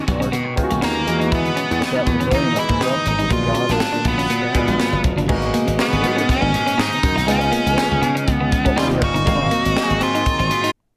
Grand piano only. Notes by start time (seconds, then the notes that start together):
Already playing: D#3 G#3 B3 C#4 F#4
0.56 D#3 G#3 B3 C#4 F4
0.63 F#4
1.06 E3 G#3 B3 D#4 F#4
2.55 E3 G#3 B3 D#4 G#4
3.30 F#3 G#3 B3 D4 F4
4.54 F#3 G#3 B3 D4 F4
5.28 G#3 A#3 B3 D#4 F#4
5.79 G#3 B3 D#4 F#4 A#4
7.27 G#3 B3 C#4 D#4 F4
7.77 G#3 B3 C#4 D#4 G#4
8.76 G3 A#3 C#4 D#4 E4
8.83 F4
9.26 F#3 A#3 C4 D#4 F5
9.76 F#3 A#3 C4 D#4 F#4
9.83 G#4